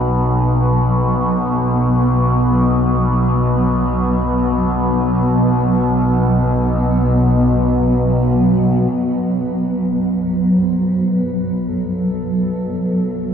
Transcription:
Already playing: B1 B2 F#3 B3 B4 F#5
8.93 B1 B2 F#3
9.28 B3
10.58 C5
11.12 B4
11.68 A4
12.45 F#4

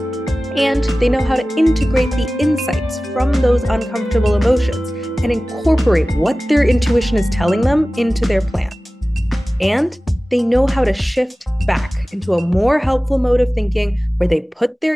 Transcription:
Already playing: C4 E4 A4
0.13 E4, open hi-hat, shaker
0.27 A1 A3 C5, kick, open hi-hat, tabla ge, shaker
0.44 open hi-hat
0.58 A4, shaker
0.75 A1, open hi-hat, shaker
0.88 D4, snare, open hi-hat, shaker
1.06 tabla tin
1.19 G1 A3, kick, tabla na, shaker
1.36 open hi-hat, claves, shaker
1.50 A3, open hi-hat, shaker
1.66 A1 A3, open hi-hat, shaker
1.81 tabla ge, claves, shaker
1.97 B3, snare, open hi-hat, shaker
2.11 A1 C5, open hi-hat, tabla na, shaker
2.28 C4, open hi-hat, shaker
2.41 tabla ge, shaker
2.58 C4, open hi-hat, claves, shaker
2.73 C2 A3 D5, kick, open hi-hat, tabla ge, shaker
2.89 open hi-hat
3.04 G4, shaker
3.20 C2, open hi-hat, shaker
3.34 A3 C5, snare, open hi-hat, shaker
3.50 tabla tin
3.64 G1 G3, kick, shaker
3.81 open hi-hat, claves, shaker
3.95 A3 B4, open hi-hat, shaker
4.11 C2 A3, open hi-hat, shaker
4.25 tabla ge, claves, shaker
4.42 E4, snare, open hi-hat, tabla tin, shaker
4.56 C2, open hi-hat, shaker
4.72 E4, open hi-hat, tabla ge, shaker
4.88 shaker
5.03 E4, open hi-hat, shaker
5.17 C2 A3, kick, open hi-hat, tabla ge, shaker
5.34 open hi-hat, shaker
5.48 A4, tabla na, shaker
5.65 C2, open hi-hat, shaker
5.78 D4, snare, open hi-hat, shaker
5.95 open hi-hat, tabla tin, shaker
6.09 G1 A3, kick, tabla na, shaker
6.26 open hi-hat, claves, shaker
6.40 A3, open hi-hat, shaker
6.56 C2 A3, open hi-hat, shaker
6.71 tabla ge, claves, shaker
6.86 A3, snare, open hi-hat, shaker
7.01 G1, open hi-hat, tabla na, shaker
7.17 G3, open hi-hat, shaker
7.32 tabla ge, shaker
7.48 E4, open hi-hat, claves, shaker
7.62 A1, kick, open hi-hat, tabla ge, shaker
7.93 tabla na, shaker
8.10 A1, shaker
8.24 snare, open hi-hat, shaker
8.40 open hi-hat, tabla tin
8.54 G1, kick, shaker
8.71 open hi-hat, claves, shaker
8.85 open hi-hat, shaker
9.01 A1, shaker
9.16 tabla ge, claves, shaker
9.32 snare, tabla tin, shaker
9.46 A1, open hi-hat, shaker
9.62 open hi-hat, tabla na, tabla ge, shaker
9.78 shaker
9.94 shaker
10.07 A1, kick, open hi-hat, tabla ge, shaker
10.39 tabla na, shaker
10.54 A1, shaker
10.69 snare, open hi-hat, shaker
10.85 open hi-hat, tabla tin
10.99 G1, kick, shaker
11.16 open hi-hat, claves, shaker
11.30 open hi-hat, shaker
11.46 A1, tabla na, shaker
11.60 tabla ge, claves, shaker
11.77 snare, shaker
11.91 A1, open hi-hat, shaker
12.08 open hi-hat, shaker
12.22 tabla ge, shaker
12.38 claves, shaker
12.52 A1, kick
12.83 A1, kick

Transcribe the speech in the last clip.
And they know how to integrate the insights from those uncomfortable emotions and incorporate what their intuition is telling them into their plan. And they know how to shift back into a more helpful mode of thinking where they put their